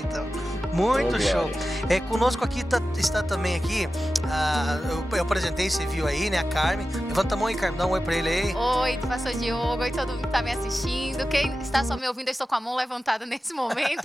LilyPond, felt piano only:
\new Staff \with { instrumentName = "Felt piano" } { \time 4/4 \key aes \major \tempo 4 = 100 ees'8 f'8 ees'8 g'8 f'8 ees'8 c'8 bes8 | des'8 f'8 ees'8 g'8 f'8 ees'8 c'8 bes8 | c'8 f'8 ees'8 g'8 f'8 ees'8 c'8 bes8 | c'8 f'8 ees'8 g'8 f'8 ees'8 c'8 bes8 |
ees'8 f'8 ees'8 g'8 f'8 ees'8 c'8 bes8 | }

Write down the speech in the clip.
Então. Muito Oh, show. glória. É, conosco aqui tá- está também aqui, ah, eu, eu apresentei, você viu aí, né, a Carmen. Levanta a mão aí, Carmen, dá um oi para ele aí. Oi, pastor Diogo, oi todo mundo que está me assistindo. Quem está só me ouvindo, eu estou com a mão levantada nesse momento.